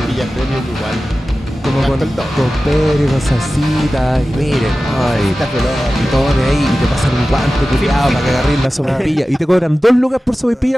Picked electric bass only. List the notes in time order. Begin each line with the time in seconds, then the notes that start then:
0.04 D1
0.22 D1
0.38 C2
0.58 D1
0.76 D1
0.94 D1
1.11 muted picked electric bass stroke
1.29 D1
1.47 D1
1.66 F1
1.83 D1
2.01 D1
2.18 D1
2.55 F1
2.73 G1
2.91 G1
3.09 G1
3.26 F2
3.45 G1
3.61 G1
3.79 G1
3.98 muted picked electric bass stroke
4.16 G1
4.34 G1
4.51 A#1
4.69 D2
5.06 G1
5.60 C2
5.95 C2
6.32 G2
6.66 E2
6.84 D1
7.02 D1
7.36 D1
7.73 A1
8.08 F1
8.44 C2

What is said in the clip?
sopaipillas premium, igual Como con, el con pere, con salsita, y miren, No, no, y, necesitas del horno. y tómame ahí, y te pasan un guante culiado sí. para que agarres la sopaipilla, y te cobran dos lucas por sopaipilla.